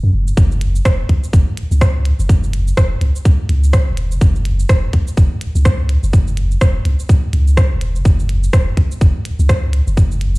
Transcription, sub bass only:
0.03 F#2
0.13 F#1
0.37 F#1
0.85 E1
1.09 C#2
1.33 F#1
1.71 C#2
2.19 F#1
2.29 F#1
2.77 E1
3.01 C#2
3.49 C#2
3.87 E1
4.11 F#1
4.21 F#1
4.69 E1
4.93 C#2
5.17 F#1
5.55 C#2
6.03 F#1
6.13 F#1
6.61 E1
6.85 C#2
7.33 C#2
7.71 E1
7.95 F#1
8.05 F#1
8.53 E1
8.77 C#2
9.01 F#1
9.39 C#2
9.87 F#1
9.97 F#1

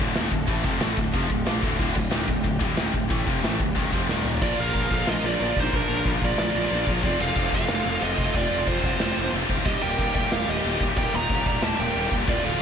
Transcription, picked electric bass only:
0.00 D1
0.16 D#1
0.31 D1
0.48 A1
0.64 F1
0.81 A1
0.97 D1
1.14 F1
1.30 D1
1.46 A#1
1.62 D1
1.79 D1
1.95 D1
2.11 D#1
2.28 D1
2.44 D1
2.60 D1
2.78 D#1
2.93 D1
3.10 A1
3.27 F1
3.43 A1
3.60 D1
3.76 D#1
3.93 F1
4.09 D#1
4.41 A#1
4.59 A#1
4.75 A#1
4.91 A#1
5.08 A#1
5.23 A#1
5.40 A#1
5.56 A#1
5.73 A#1
5.89 A#1
6.05 A#1
6.22 A#1
6.38 A#1
6.54 A#1
6.71 A#1
6.87 A#1
7.03 F1
7.20 F1
7.36 F1
7.52 F1
7.68 F1
7.85 F1
8.02 F1
8.18 F1
8.34 F1
8.50 F1
8.67 F1
8.83 F1
9.01 F1
9.17 F1
9.33 F1
9.49 D1
9.65 D#1
9.83 D#1
9.98 D#1
10.15 D#1
10.32 D#1
10.48 D#1
10.64 D#1
10.80 D#1
10.97 D#1
11.14 D#1
11.30 D#1
11.46 D#1
11.62 D#1
11.78 D#1
11.95 D#1
12.11 D#1
12.27 D1
12.44 D1

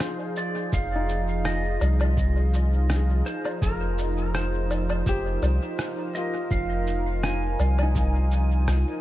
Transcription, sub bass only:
0.73 F1
1.81 C2
3.62 F1
5.06 F1
5.42 C2
6.51 F1
7.59 C2
8.68 C2

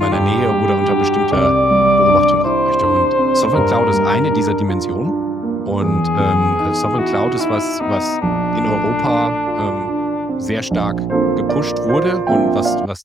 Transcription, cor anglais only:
Already playing: F4
0.13 G4
1.32 D5
2.44 C5
3.56 A#4
5.81 G#4
6.99 F#4
7.40 E4
7.81 D#4
8.22 D4

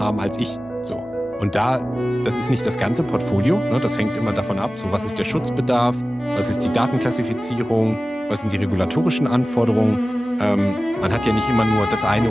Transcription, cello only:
1.95 F#4
2.31 G#4
2.47 A4
2.59 B4
2.68 A4
2.77 G#4
2.87 E4
2.95 F#4
3.05 E4
3.17 D4
4.32 A3
5.45 B3
6.22 D4
6.44 B3
6.65 C#4
6.97 E4
7.11 D4
7.22 E4
7.31 F#4
7.38 G#4
7.43 A4
7.50 G#4
7.57 F#4
7.68 E4
7.77 D4
8.33 C#4
8.53 B3
8.70 A3
8.90 B3
10.58 D4
10.78 E4
10.96 F#4
11.14 G#4
12.23 E4

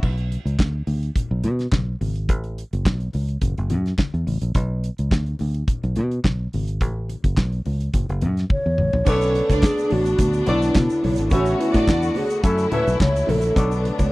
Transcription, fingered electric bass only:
0.03 B1
0.45 C#2
0.59 D2
0.87 D2
1.31 B1
1.44 B2
1.72 B1
2.01 G#1
2.29 A1
2.73 F#1
2.86 B1
3.15 C#2
3.42 F#1
3.58 F#1
3.70 F#2
4.14 E2
4.27 A1
4.42 A#1
4.55 B1
4.99 C#2
5.12 D2
5.41 D2
5.84 B1
5.97 B2
6.24 B1
6.54 G#1
6.81 A1
7.24 F#1
7.37 B1
7.66 C#2
7.94 F#1
8.09 F#1
8.22 F#2
8.66 E2
8.79 A1
8.94 A#1
9.07 B1
9.50 C#2
9.92 A1
10.19 D2
10.48 B1
10.75 B2
11.04 B1
11.19 G#1
11.31 A1
11.74 A2
11.88 E2
12.44 F#2
12.87 B1
13.00 C#2
13.29 A#1
13.56 B1
13.99 C#2

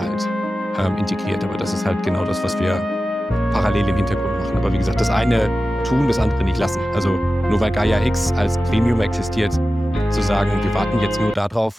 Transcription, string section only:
0.02 F#3 G#3 C4
3.32 A#3 C#4
6.60 F3 C4
9.94 G#3 D#4 F4 C5

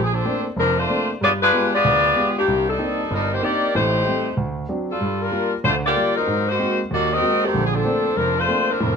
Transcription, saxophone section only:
0.04 G#4
0.13 F3 C4 D4 A4
0.58 F3 C4 D4 A#4
0.78 A3 D4 F4 C5
1.22 B3 F4 G#4 D5
1.42 G#3 D4 F4 B4
1.74 B3 F4 G#4 D5
2.38 D#3 A#3 D4 G4
2.69 G3 D4 D#4 A4
3.13 G3 D4 D#4 A#4
3.32 A#3 D#4 G4 C5
3.43 A#3 D#4 G4 D5
3.75 A3 D#4 G4 C5
4.91 G3 D4 F4 A4
5.21 G3 D4 F4 A#4
5.65 A3 D4 F4 C5
5.85 A#3 F4 G4 D5
6.16 F#3 C4 D#4 A#4
6.48 A#3 D#4 F#4 C5
6.93 A#3 D#4 F#4 D5
7.12 C4 F#4 A#4 D#5
7.45 D#3 A3 C4 G4
7.66 G#4
7.74 F3 C4 D4 A4
8.17 F3 C4 D4 A#4
8.38 A3 D4 F4 C5
8.70 F3 C4 D4 A#4

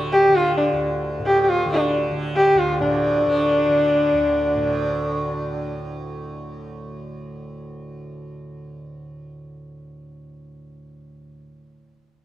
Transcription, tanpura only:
Already playing: D2 A2 D3
0.28 D3
0.73 D2
1.19 A2
1.65 D3
2.10 D3
2.55 D2
2.80 A2
3.25 D3
3.69 D3
4.14 D2
4.55 A2

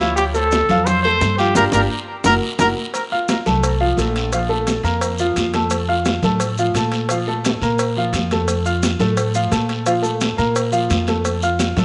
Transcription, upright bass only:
Already playing: D2
0.69 F2
1.21 G2
1.55 G1
1.73 G1
2.25 F#1
2.59 F#1
3.46 C2
3.97 A#1
4.83 F2
5.36 F2
6.22 A2
6.74 A#2
7.61 A#2
8.13 F2
8.99 A2
9.51 A#2
10.38 A#2
10.90 F2
11.76 A2

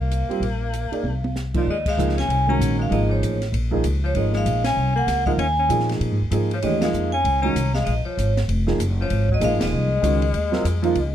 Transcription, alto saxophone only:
Already playing: A#3
1.56 F3
1.70 G#3
1.87 G#3
2.17 C#4
2.49 C#4
2.79 G#3
2.89 G#3
3.09 F3
4.04 F3
4.16 G#3
4.34 G#3
4.64 C#4
4.95 A#3
5.26 G#3
5.38 C#4
5.59 C#4
6.53 F3
6.65 G#3
6.83 G#3
7.14 C#4
7.42 C#4
7.75 G#3
7.86 G#3
8.05 F3
9.01 F3
9.31 F#3
9.43 G#3
9.62 G#3

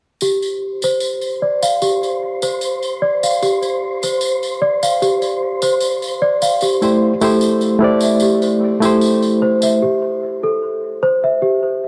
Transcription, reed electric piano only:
6.82 A3 E4 G4 C5
7.21 A3 E4 G4 C5
7.79 A3 E4 G4
7.84 D5
8.80 A3 E4 G4
8.85 C5

